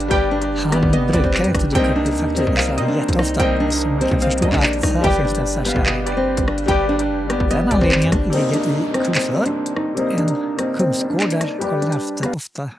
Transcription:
Already playing: grand piano G3 G4 B4 D5 F5, ambient pad D4 G4 B4 G5
0.00 closed hi-hat
0.08 808-style bass G1, grand piano G3 G4 B4, nylon-string guitar G4, synth pluck G5, kick, closed hi-hat
0.13 grand piano D5
0.31 nylon-string guitar D4
0.39 grand piano G3 G4 B4, closed hi-hat
0.44 grand piano D5
0.52 808-style bass F1
0.67 808-style bass G1, grand piano G3
0.72 nylon-string guitar B3, grand piano G4 B4 D5, cross-stick, closed hi-hat
0.83 808-style bass G1, kick
0.93 nylon-string guitar B3, synth pluck D#5, closed hi-hat
1.11 808-style bass G1, grand piano G3 G4 B4, synth pluck D5, kick, closed hi-hat
1.16 grand piano D5
1.24 808-style bass G1, nylon-string guitar C4, kick
1.34 clap
1.44 808-style bass G2, closed hi-hat
1.54 808-style bass G1, nylon-string guitar D4, kick, cross-stick, closed hi-hat
1.72 808-style bass C2, grand piano C3 G3 A#3, ambient pad D#3 A#4 C5, nylon-string guitar C4, synth pluck G5, kick, closed hi-hat
1.77 grand piano D#4
1.96 nylon-string guitar D4
2.06 closed hi-hat
2.16 808-style bass D#2
2.35 grand piano C3 G3 A#3, nylon-string guitar C4, closed hi-hat
2.40 grand piano D#4
2.47 808-style bass C2, kick
2.57 nylon-string guitar C4, synth pluck F5, clap
2.75 grand piano C3 G3 A#3, 808-style bass C3, synth pluck D#5, closed hi-hat
2.81 grand piano C4
2.88 nylon-string guitar D4
3.08 808-style bass C2, kick, closed hi-hat
3.19 nylon-string guitar D#4, cross-stick
3.29 closed hi-hat
3.37 808-style bass C2, grand piano C3 G3 A#3, nylon-string guitar C4, synth pluck G5, kick, closed hi-hat
3.42 grand piano D#4
3.60 nylon-string guitar D4
3.67 grand piano C3 G3 A#3, closed hi-hat
3.73 grand piano D#4
3.99 grand piano C3 G3 A#3, nylon-string guitar C4, closed hi-hat
4.04 grand piano D#4
4.11 808-style bass C2, kick
4.22 nylon-string guitar C4, synth pluck F5, closed hi-hat
4.40 808-style bass C2, grand piano C3 G3 A#3, synth pluck D#5, kick, closed hi-hat
4.45 grand piano D4
4.53 808-style bass A#1, nylon-string guitar D4, kick, clap
4.63 clap
4.73 closed hi-hat
4.83 808-style bass C2, nylon-string guitar D#4, kick, cross-stick, closed hi-hat, open hi-hat
5.01 808-style bass G1, grand piano G3 G4 B4, ambient pad D4 G4 B4 G5, nylon-string guitar G4, synth pluck G5, kick, closed hi-hat
5.06 grand piano D5
5.25 nylon-string guitar D4
5.35 closed hi-hat
5.63 grand piano G3 G4 B4, nylon-string guitar B3, closed hi-hat
5.68 grand piano F5
5.76 808-style bass G1, kick
5.86 nylon-string guitar B3, synth pluck D#5, clap
6.04 808-style bass F1, grand piano G3 G4 B4, synth pluck D5, closed hi-hat
6.09 grand piano D5
6.17 nylon-string guitar C4
6.22 808-style bass G1
6.37 808-style bass G1, kick, closed hi-hat
6.48 nylon-string guitar D4, cross-stick
6.58 closed hi-hat
6.66 808-style bass G1, grand piano G3 G4 B4, nylon-string guitar G4, synth pluck G5, kick, closed hi-hat
6.71 grand piano D5
6.89 nylon-string guitar D4
6.97 grand piano G3 G4 B4, closed hi-hat
7.02 grand piano D5
7.09 808-style bass F1
7.25 808-style bass G1, grand piano G3
7.29 nylon-string guitar B3, grand piano G4 B4 D5, cross-stick, closed hi-hat
7.40 808-style bass G1, kick
7.50 nylon-string guitar B3, synth pluck D#5, closed hi-hat
7.69 808-style bass G1, grand piano G3 G4 B4, synth pluck D5, kick, closed hi-hat
7.74 grand piano D5
7.81 808-style bass G1, nylon-string guitar C4, kick
7.92 clap
8.02 808-style bass G2, closed hi-hat
8.12 808-style bass G1, nylon-string guitar D4, kick, cross-stick, closed hi-hat
8.30 grand piano C3 G3 A#3, nylon-string guitar C4, closed hi-hat, crash, downlifter
8.35 grand piano D#4
8.53 nylon-string guitar D4, closed hi-hat
8.63 closed hi-hat
8.92 grand piano C3 G3 A#3, nylon-string guitar C4, cross-stick, closed hi-hat
8.97 grand piano D#4
9.05 closed hi-hat
9.15 nylon-string guitar C4, clap, closed hi-hat
9.33 grand piano C3 G3 A#3
9.38 grand piano C4
9.46 nylon-string guitar D4, closed hi-hat
9.66 closed hi-hat
9.76 nylon-string guitar D#4, cross-stick
9.95 grand piano C3 G3 A#3, nylon-string guitar C4, closed hi-hat
10.00 grand piano D#4
10.18 nylon-string guitar D4, closed hi-hat
10.25 grand piano C3 G3 A#3, closed hi-hat
10.30 grand piano D#4
10.56 grand piano C3 G3 A#3, nylon-string guitar C4, cross-stick, closed hi-hat
10.61 grand piano D#4
10.79 nylon-string guitar C4, closed hi-hat
10.97 grand piano C3 G3 A#3
11.02 grand piano D4
11.10 nylon-string guitar D4
11.20 clap, closed hi-hat
11.30 closed hi-hat
11.41 nylon-string guitar D#4, cross-stick, closed hi-hat
11.59 grand piano G3 G4 B4, nylon-string guitar G4, closed hi-hat
11.64 grand piano D5
11.82 nylon-string guitar D4, closed hi-hat
11.92 closed hi-hat
12.21 grand piano G3 G4 B4, nylon-string guitar B3, cross-stick, closed hi-hat
12.26 grand piano F5

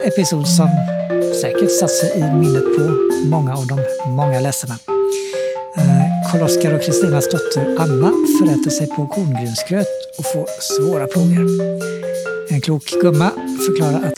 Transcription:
Already playing: balafon A5
0.00 balafon C5
0.10 shaker
0.22 balafon A5
0.44 balafon F3, shaker
0.66 balafon F5, shaker
0.77 balafon D#5
0.88 balafon D5
0.99 balafon D#5
1.10 balafon F4 D5
1.21 balafon C5, shaker
1.32 balafon A#4
1.44 balafon C5
1.55 balafon F4 A#4
1.66 balafon C5, shaker
1.78 balafon D5
1.88 balafon C5
1.98 balafon D5, shaker
2.11 balafon D#5
2.21 balafon C4 F5
2.33 balafon F4
2.44 balafon G4, shaker
2.55 balafon A4
2.65 balafon F4 A#4
2.77 balafon A4, shaker
2.88 balafon G4
2.99 balafon F4
3.10 balafon C4, shaker
3.32 balafon A5, shaker
3.56 shaker
3.66 shaker
3.77 balafon C5
3.88 shaker
3.99 balafon A5
4.21 balafon C5 A5
4.33 shaker
4.67 shaker
4.88 balafon G4 A5
5.11 shaker
5.33 balafon C5
5.55 balafon A5
5.78 balafon F3 D#5, shaker
5.88 balafon F5
6.00 balafon G5, shaker
6.11 balafon F5, shaker
6.22 balafon D#5, shaker
6.34 balafon D5, shaker
6.45 balafon F4 C5, shaker
6.56 balafon D#5, shaker
6.68 balafon D5
6.79 balafon C5
6.90 balafon F4 A#4, shaker
7.01 balafon A4, shaker
7.12 balafon C5
7.23 balafon A#4, shaker
7.35 balafon A4, shaker
7.45 balafon A#4, shaker
7.57 balafon C4 C5, shaker
7.67 balafon A#4, shaker
7.79 balafon A4, shaker
7.90 balafon G4
8.01 balafon F4, shaker
8.12 balafon D#4, shaker
8.24 balafon D4
8.34 balafon D#4
8.45 balafon C4, shaker
8.68 balafon D5
8.79 shaker
8.91 balafon A5
9.12 balafon D#5, shaker
9.35 balafon G5
9.45 shaker
9.58 balafon D#5
9.79 balafon C5, shaker
9.91 shaker
10.13 shaker
10.24 balafon C5 G5
10.47 balafon D#5, shaker
10.58 shaker
10.70 balafon G4
10.80 shaker
10.93 balafon D5
11.14 balafon F3, shaker
11.37 balafon G4
11.47 shaker
11.59 balafon D5
11.80 balafon A4, shaker
12.03 balafon C5, shaker
12.14 shaker
12.26 balafon A4
12.47 shaker
12.59 shaker
12.80 shaker
12.92 balafon F4 C5
13.14 balafon A4, shaker
13.25 shaker
13.37 balafon C4
13.47 shaker
13.59 balafon G4
13.80 balafon C4, shaker
14.03 balafon D5

